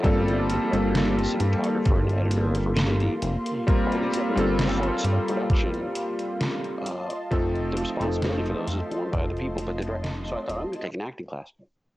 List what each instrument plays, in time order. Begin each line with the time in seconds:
0.03 analog synth bass G1, electric grand piano G3 A#3 C4 F4 A4, analog synth pad A#3 F4 A5 C6, kick, closed hi-hat
0.28 closed hi-hat
0.50 closed hi-hat
0.72 analog synth bass G1, electric grand piano G3 A#3 C4 F4 A4, closed hi-hat
0.95 snare, closed hi-hat
1.19 closed hi-hat
1.40 analog synth bass G2, closed hi-hat
1.64 closed hi-hat
1.86 analog synth bass G1, kick, closed hi-hat
2.10 closed hi-hat
2.31 closed hi-hat
2.55 closed hi-hat
2.77 snare, closed hi-hat
3.00 closed hi-hat
3.22 analog synth bass F1, closed hi-hat
3.46 closed hi-hat
3.67 electric grand piano G3 A#3 C4 F4 A#4, kick, closed hi-hat
3.92 closed hi-hat
4.14 closed hi-hat
4.36 analog synth bass G1, electric grand piano G3 A#3 C4 F4 A4, closed hi-hat
4.59 snare, closed hi-hat
4.83 closed hi-hat
5.04 analog synth bass G2, closed hi-hat
5.28 closed hi-hat
5.50 kick, closed hi-hat
5.74 closed hi-hat
5.95 closed hi-hat
6.19 closed hi-hat
6.41 snare, closed hi-hat
6.64 closed hi-hat
6.86 analog synth pad D#5 A5 C6, closed hi-hat
7.10 closed hi-hat
7.31 analog synth bass F1, electric grand piano F3 A3 C4 D#4 A4, kick, closed hi-hat
7.55 closed hi-hat
7.77 closed hi-hat
7.99 analog synth bass F1, electric grand piano F3 A3 C4 D#4 A4, closed hi-hat
8.22 snare, closed hi-hat
8.46 closed hi-hat
8.68 analog synth bass F2, closed hi-hat
8.92 closed hi-hat
9.13 analog synth bass F1, kick, closed hi-hat
9.37 closed hi-hat
9.58 closed hi-hat
9.82 closed hi-hat
10.04 snare, closed hi-hat
10.28 closed hi-hat
10.49 analog synth bass D#1, closed hi-hat
10.73 closed hi-hat